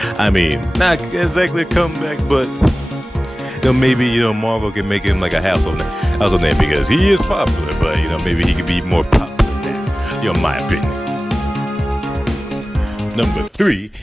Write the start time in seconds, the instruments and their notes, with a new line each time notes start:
Already playing: string machine A#4 C#5 F5 C#6
0.03 electric grand piano A#2 A#3 C#4 F4 C#5, analog synth bass A#2, closed hi-hat, cabasa
0.15 closed hi-hat, cabasa
0.27 analog synth bass A#1, kick, closed hi-hat, cabasa
0.39 closed hi-hat, cabasa
0.51 analog synth bass A#2, closed hi-hat, cabasa
0.63 kick, closed hi-hat, cabasa
0.75 analog synth bass A#1, kick, snare, closed hi-hat, cabasa
0.87 closed hi-hat, cabasa
0.99 analog synth bass A#2, closed hi-hat, cabasa
1.11 closed hi-hat, cabasa
1.23 analog synth bass C#2, electric grand piano C#3 G#3 C#4 F4 A#4, string machine G#5, kick, closed hi-hat, cabasa
1.35 closed hi-hat
1.47 analog synth bass C#3, closed hi-hat, cabasa
1.59 closed hi-hat, cabasa
1.71 analog synth bass C#2, kick, snare, closed hi-hat, cabasa
1.83 closed hi-hat, cabasa
1.95 analog synth bass C#3, electric grand piano C#3 G#3 C#4 F4 A#4, closed hi-hat, cabasa
2.07 closed hi-hat, cabasa
2.19 analog synth bass C#2, kick, closed hi-hat, cabasa
2.31 closed hi-hat, cabasa
2.43 analog synth bass C#3, closed hi-hat, cabasa
2.55 closed hi-hat, cabasa
2.67 analog synth bass C#2, kick, snare, closed hi-hat, cabasa
2.79 closed hi-hat, cabasa
2.91 analog synth bass C#3, closed hi-hat, cabasa
3.03 closed hi-hat, cabasa
3.15 analog synth bass C#2, electric grand piano C#3 G#3 C#4 F4 A#4, kick, closed hi-hat, cabasa
3.27 closed hi-hat
3.39 analog synth bass C#3, closed hi-hat, cabasa
3.51 closed hi-hat, cabasa
3.63 analog synth bass C#2, kick, snare, closed hi-hat, cabasa
3.75 closed hi-hat, cabasa
3.87 analog synth bass C#3, electric grand piano C#3 G#3 C#4 F4 A#4, closed hi-hat, cabasa
3.99 closed hi-hat, cabasa
5.07 analog synth bass D#2, electric grand piano G3 D#4 F4 A#4, string machine A#4 F5 G5 D#6, kick, closed hi-hat, crash, cabasa
5.19 closed hi-hat, cabasa
5.31 analog synth bass D#1, open hi-hat, cabasa
5.43 closed hi-hat, cabasa
5.55 analog synth bass D#2, analog synth lead G4, kick, snare, closed hi-hat, cabasa
5.67 closed hi-hat
5.79 analog synth bass D#1, electric grand piano G3 D#4 F4 A#4, open hi-hat, cabasa
5.91 closed hi-hat, cabasa
6.03 analog synth bass D#2, analog synth lead F4, kick, closed hi-hat, cabasa
6.15 closed hi-hat
6.27 analog synth bass D#1, open hi-hat, cabasa
6.39 closed hi-hat, cabasa
6.51 analog synth bass D#2, analog synth lead G4, kick, snare, closed hi-hat, cabasa
6.63 closed hi-hat
6.75 analog synth bass D#1, analog synth lead C5, open hi-hat, cabasa
6.87 closed hi-hat, cabasa
6.99 analog synth bass D#2, electric grand piano G3 D#4 F4 A#4, string machine D#6, kick, closed hi-hat, cabasa
7.11 closed hi-hat, cabasa
7.23 analog synth bass D#1, open hi-hat, cabasa
7.35 closed hi-hat, cabasa
7.47 analog synth bass D#2, analog synth lead A#4, kick, snare, closed hi-hat, cabasa
7.59 closed hi-hat
7.71 analog synth bass D#1, electric grand piano G3 D#4 F4 A#4, open hi-hat, cabasa
7.83 closed hi-hat, cabasa
7.95 analog synth bass D#2, kick, closed hi-hat, cabasa
8.07 closed hi-hat
8.19 analog synth bass D#1, open hi-hat, cabasa
8.31 kick, closed hi-hat, cabasa
8.43 analog synth bass D#2, kick, snare, closed hi-hat, cabasa
8.55 electric grand piano G3 D#4 F4 A#4, closed hi-hat, cabasa
8.67 analog synth bass D#1, open hi-hat, cabasa
8.79 closed hi-hat, cabasa
8.91 analog synth bass C#2, electric grand piano C#3 G#3 C#4 F4 C#5, string machine G#3 C#5 F5, kick, closed hi-hat, cabasa
9.03 closed hi-hat, cabasa
9.15 analog synth bass C#3, open hi-hat, cabasa
9.27 closed hi-hat, cabasa
9.39 analog synth bass C#2, analog synth lead G4, kick, snare, closed hi-hat, cabasa
9.51 closed hi-hat
9.63 analog synth bass C#3, electric grand piano C#3 G#3 C#4 F4 C#5, open hi-hat, cabasa
9.75 closed hi-hat, cabasa
9.87 analog synth bass C#2, analog synth lead F4, kick, closed hi-hat, cabasa
9.99 closed hi-hat
10.11 analog synth bass C#3, open hi-hat, cabasa
10.23 closed hi-hat, cabasa
10.35 analog synth bass C#2, analog synth lead G4, kick, snare, closed hi-hat, cabasa
10.47 closed hi-hat
10.59 analog synth bass C#3, open hi-hat, cabasa
10.71 closed hi-hat, cabasa
10.83 analog synth bass C#2, electric grand piano C#3 G#3 C#4 F4 C#5, analog synth lead F4, kick, closed hi-hat, cabasa
10.95 closed hi-hat, cabasa
11.07 analog synth bass C#3, open hi-hat, cabasa
11.19 closed hi-hat, cabasa
11.31 analog synth bass C#2, analog synth lead G#4, kick, snare, closed hi-hat, cabasa
11.43 closed hi-hat
11.55 analog synth bass C#3, electric grand piano C#3 G#3 C#4 F4 C#5, open hi-hat, cabasa
11.67 closed hi-hat, cabasa
11.79 analog synth bass C#2, kick, closed hi-hat, cabasa
11.91 closed hi-hat
12.03 analog synth bass C#3, electric grand piano C#3 G#3 C#4 F4 A#4, open hi-hat, cabasa
12.15 kick, closed hi-hat, cabasa
12.27 analog synth bass C#2, kick, snare, closed hi-hat, cabasa
12.39 closed hi-hat, cabasa
12.51 analog synth bass C#3, open hi-hat, cabasa
12.63 closed hi-hat, cabasa
12.75 analog synth bass G#1, electric grand piano G#2 G#3 C4 D#4 C5, string machine G#3 C5 D#5 C6, kick, closed hi-hat, cabasa
12.87 closed hi-hat, cabasa
12.99 analog synth bass G#2, open hi-hat, cabasa
13.11 closed hi-hat, cabasa
13.23 analog synth bass G#1, analog synth lead G#4, kick, snare, closed hi-hat, cabasa
13.35 closed hi-hat